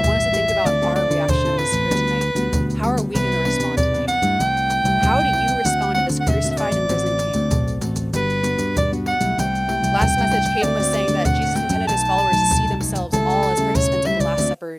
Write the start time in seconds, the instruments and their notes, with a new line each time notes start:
Already playing: nylon-string guitar A3 E4 G4, soprano saxophone E5
0.02 fingered electric bass A1, nylon-string guitar G2, pandeiro, maracas, surdo
0.20 pandeiro, maracas
0.32 nylon-string guitar A3 E4 G4, pandeiro, maracas
0.48 pandeiro, maracas, surdo
0.64 fingered electric bass D2, nylon-string guitar D3 C4 F4 A4, soprano saxophone D5, pandeiro, maracas, surdo
0.81 nylon-string guitar C4 F4 A4, pandeiro, maracas
0.95 nylon-string guitar C4 F4 A4, soprano saxophone D5, pandeiro
1.10 fingered electric bass D3, pandeiro, maracas, surdo
1.28 nylon-string guitar A2, soprano saxophone C5, pandeiro, maracas, surdo
1.44 nylon-string guitar C4 F4 A4, pandeiro, maracas
1.58 soprano saxophone B4, pandeiro
1.72 fingered electric bass A1, pandeiro, maracas, surdo
1.89 fingered electric bass D2, nylon-string guitar D3 G3 B3 F#4, pandeiro, maracas, surdo
2.07 pandeiro, maracas
2.21 pandeiro, maracas
2.35 fingered electric bass D2, nylon-string guitar G3 B3 F#4, pandeiro, maracas, surdo
2.52 fingered electric bass D2, nylon-string guitar D3, pandeiro, maracas, surdo
2.70 pandeiro, maracas
2.82 nylon-string guitar G3 B3 F#4, pandeiro
2.98 pandeiro, maracas, surdo
3.14 fingered electric bass C2, nylon-string guitar C3 E3 B3 D4, soprano saxophone B4, pandeiro, maracas, surdo
3.32 pandeiro, maracas
3.45 nylon-string guitar E3 B3 D4, pandeiro
3.59 fingered electric bass C3, pandeiro, maracas, surdo
3.77 nylon-string guitar G2, soprano saxophone D5, pandeiro, maracas, surdo
3.94 nylon-string guitar E3 B3 D4, pandeiro, maracas
4.08 soprano saxophone F#5, pandeiro, maracas
4.22 fingered electric bass G2, nylon-string guitar G3 A3 E4, pandeiro, maracas, surdo
4.39 fingered electric bass C2, nylon-string guitar C3, soprano saxophone G5, pandeiro, maracas, surdo
4.57 pandeiro, maracas
4.70 pandeiro, maracas
4.84 fingered electric bass C2, nylon-string guitar G3 A3 E4, pandeiro, maracas, surdo
5.02 fingered electric bass C2, nylon-string guitar C3, pandeiro, maracas, surdo
5.20 pandeiro, maracas
5.33 nylon-string guitar G3 A3 E4, pandeiro
5.48 pandeiro, maracas, surdo
5.65 fingered electric bass D2, nylon-string guitar D3 A3 C4 F#4, soprano saxophone F#5, pandeiro, maracas, surdo
5.82 pandeiro, maracas
5.94 nylon-string guitar A3 C4 F#4, soprano saxophone F#5, pandeiro
6.09 fingered electric bass D3, pandeiro, maracas, surdo
6.20 soprano saxophone F#5
6.27 nylon-string guitar A2 A3 C4 F#4, soprano saxophone E5, pandeiro, maracas, surdo
6.43 nylon-string guitar A3 C4 F#4, pandeiro, maracas
6.51 soprano saxophone E5
6.57 soprano saxophone D5, pandeiro, maracas
6.72 fingered electric bass A1, pandeiro, maracas, surdo
6.89 fingered electric bass A1, nylon-string guitar D3 A3 C4 F#4, pandeiro, maracas, surdo
7.06 pandeiro, maracas
7.19 pandeiro, maracas
7.33 fingered electric bass D2, nylon-string guitar A3 C4 F#4, pandeiro, maracas, surdo
7.51 fingered electric bass B1, nylon-string guitar A2, pandeiro, maracas, surdo
7.68 pandeiro, maracas
7.81 fingered electric bass A1, nylon-string guitar A3 C4 F#4, pandeiro, maracas
7.96 pandeiro, maracas, surdo
8.13 fingered electric bass G1, nylon-string guitar G3 B3 D4 F#4, soprano saxophone B4, pandeiro, maracas, surdo
8.30 pandeiro, maracas
8.42 nylon-string guitar B3 D4 F#4, pandeiro, maracas
8.59 fingered electric bass G2, pandeiro, maracas, surdo
8.75 nylon-string guitar D3, soprano saxophone D5, pandeiro, maracas, surdo
8.92 nylon-string guitar B3 D4 F#4, pandeiro, maracas
9.06 soprano saxophone F#5, pandeiro
9.20 fingered electric bass B1, nylon-string guitar G3 A3 E4, pandeiro, maracas, surdo
9.38 fingered electric bass C2, nylon-string guitar C3, soprano saxophone G5, pandeiro, maracas, surdo
9.55 pandeiro, maracas
9.68 nylon-string guitar G3 A3 E4, pandeiro
9.83 fingered electric bass C2, pandeiro, maracas, surdo
10.00 fingered electric bass C2, nylon-string guitar G2, pandeiro, maracas, surdo
10.17 nylon-string guitar G3 A3 E4, pandeiro, maracas
10.31 pandeiro
10.45 pandeiro, maracas, surdo
10.63 fingered electric bass D2, nylon-string guitar D3 A3 C4 F#4, soprano saxophone D5, pandeiro, maracas, surdo
10.79 nylon-string guitar A3 C4 F#4, pandeiro, maracas
10.93 pandeiro, maracas
11.07 fingered electric bass D3, nylon-string guitar A3 C4 F#4, pandeiro, maracas, surdo
11.24 nylon-string guitar A2, soprano saxophone F#5, pandeiro, maracas, surdo
11.42 pandeiro, maracas
11.55 nylon-string guitar A3 C4 F#4, soprano saxophone G5, pandeiro
11.70 fingered electric bass F#2, pandeiro, maracas, surdo
11.87 fingered electric bass B1, nylon-string guitar B2 F#3 A3 D#4, soprano saxophone A5, pandeiro, maracas, surdo
12.05 pandeiro, maracas
12.18 pandeiro
12.32 fingered electric bass B1, nylon-string guitar F#3 A3 D#4, pandeiro, maracas, surdo
12.50 fingered electric bass C2, nylon-string guitar F#2, pandeiro, maracas, surdo
12.67 pandeiro, maracas
12.80 nylon-string guitar F#3 A3 D#4, pandeiro
12.95 pandeiro, maracas, surdo
13.12 fingered electric bass C#2, nylon-string guitar C#3 G3 A3 E4, soprano saxophone A4, pandeiro, maracas, surdo
13.30 pandeiro, maracas
13.43 pandeiro
13.57 fingered electric bass C#3, nylon-string guitar G3 A3 E4, pandeiro, maracas, surdo
13.75 nylon-string guitar C#3, soprano saxophone C#5, pandeiro, maracas, surdo
13.92 pandeiro, maracas
14.05 nylon-string guitar G3 A3 E4, soprano saxophone E5, pandeiro
14.20 fingered electric bass C#2, soprano saxophone D5, pandeiro, maracas, surdo
14.37 fingered electric bass D2, nylon-string guitar D3 A3 C4 F#4, pandeiro, maracas, surdo